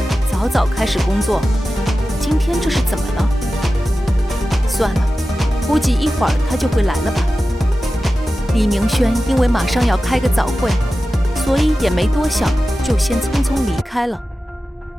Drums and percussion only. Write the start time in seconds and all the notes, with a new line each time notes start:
0.11 kick, clap, closed hi-hat, shaker
0.22 closed hi-hat, shaker
0.33 kick, cross-stick, open hi-hat, shaker
0.44 closed hi-hat, shaker
0.55 kick, closed hi-hat, shaker
0.66 cross-stick, closed hi-hat, shaker
0.77 clap, open hi-hat, shaker
0.88 closed hi-hat, shaker
0.99 kick, clap, closed hi-hat, shaker
1.10 closed hi-hat, shaker
1.21 cross-stick, open hi-hat, shaker
1.32 closed hi-hat, shaker
1.43 kick, closed hi-hat, crash, shaker
1.54 closed hi-hat, shaker
1.65 open hi-hat, shaker
1.76 closed hi-hat, shaker
1.87 kick, clap, closed hi-hat, shaker
1.98 closed hi-hat, shaker
2.09 open hi-hat, shaker
2.20 closed hi-hat, shaker
2.31 kick, closed hi-hat, shaker
2.42 closed hi-hat, shaker
2.53 open hi-hat, shaker
2.64 closed hi-hat, shaker
2.75 kick, clap, closed hi-hat, shaker
2.86 closed hi-hat, shaker
2.97 open hi-hat, shaker
3.08 cross-stick, closed hi-hat, shaker
3.19 kick, closed hi-hat, shaker
3.31 closed hi-hat, shaker
3.42 open hi-hat, shaker
3.53 open hi-hat, shaker
3.64 kick, clap, closed hi-hat, shaker
3.75 closed hi-hat, shaker
3.86 kick, open hi-hat, shaker
3.97 closed hi-hat, shaker
4.08 kick, closed hi-hat, shaker
4.19 cross-stick, closed hi-hat, shaker
4.30 clap, open hi-hat, shaker
4.41 closed hi-hat, shaker
4.52 kick, clap, closed hi-hat, shaker
4.63 closed hi-hat, shaker
4.74 cross-stick, open hi-hat, shaker
4.85 closed hi-hat, shaker
4.96 kick, closed hi-hat, shaker
5.07 closed hi-hat, shaker
5.18 open hi-hat, shaker
5.29 closed hi-hat, shaker
5.40 kick, clap, closed hi-hat, shaker
5.51 closed hi-hat, shaker
5.62 open hi-hat, shaker
5.73 closed hi-hat, shaker
5.84 kick, closed hi-hat, shaker
5.95 closed hi-hat, shaker
6.06 open hi-hat, shaker
6.17 closed hi-hat, shaker
6.28 kick, clap, closed hi-hat, shaker
6.39 closed hi-hat, shaker
6.50 open hi-hat, shaker
6.61 cross-stick, closed hi-hat, shaker
6.72 kick, closed hi-hat, shaker
6.83 closed hi-hat, shaker
6.95 open hi-hat, shaker
7.06 open hi-hat, shaker
7.17 kick, clap, closed hi-hat, shaker
7.28 closed hi-hat, shaker
7.39 kick, open hi-hat, shaker
7.50 closed hi-hat, shaker
7.61 kick, closed hi-hat, shaker
7.72 cross-stick, closed hi-hat, shaker
7.83 clap, open hi-hat, shaker
7.94 closed hi-hat, shaker
8.05 kick, clap, closed hi-hat, shaker
8.16 closed hi-hat, shaker
8.27 cross-stick, open hi-hat, shaker
8.38 closed hi-hat, shaker
8.49 kick, closed hi-hat, shaker
8.60 closed hi-hat, shaker
8.71 open hi-hat, shaker
8.82 closed hi-hat, shaker
8.93 kick, clap, closed hi-hat, shaker
9.04 closed hi-hat, shaker
9.15 open hi-hat, shaker
9.26 closed hi-hat, shaker
9.37 kick, closed hi-hat, shaker
9.48 closed hi-hat, shaker
9.59 open hi-hat, shaker
9.70 closed hi-hat, shaker
9.81 kick, clap, closed hi-hat, shaker
9.92 closed hi-hat, shaker
10.03 open hi-hat, shaker
10.14 cross-stick, closed hi-hat, shaker
10.25 kick, closed hi-hat, shaker
10.36 closed hi-hat, shaker
10.47 open hi-hat, shaker
10.59 open hi-hat, shaker
10.69 kick, clap, closed hi-hat, shaker
10.81 closed hi-hat, shaker
10.92 kick, open hi-hat, shaker
11.03 closed hi-hat, shaker
11.14 kick, closed hi-hat, shaker
11.25 cross-stick, closed hi-hat, shaker
11.36 clap, open hi-hat, shaker
11.47 closed hi-hat, shaker
11.58 kick, clap, closed hi-hat, shaker
11.69 closed hi-hat, shaker
11.80 cross-stick, open hi-hat, shaker
11.91 closed hi-hat, shaker
12.02 kick, closed hi-hat, shaker
12.13 closed hi-hat, shaker
12.24 open hi-hat, shaker
12.35 closed hi-hat, shaker
12.46 kick, clap, closed hi-hat, shaker
12.57 closed hi-hat, shaker
12.68 open hi-hat, shaker
12.79 closed hi-hat, shaker
12.90 kick, closed hi-hat, shaker
13.01 closed hi-hat, shaker
13.12 open hi-hat, shaker
13.23 closed hi-hat, shaker
13.34 kick, clap, closed hi-hat, shaker
13.45 closed hi-hat, shaker
13.56 open hi-hat, shaker
13.67 cross-stick, closed hi-hat, shaker
13.78 kick, closed hi-hat, shaker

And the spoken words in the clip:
早早开始工作。今天这是怎么了？算了。估计一会儿他就会来了吧。李明轩因为马上要开个早会，所以也没多想，就先匆匆离开了。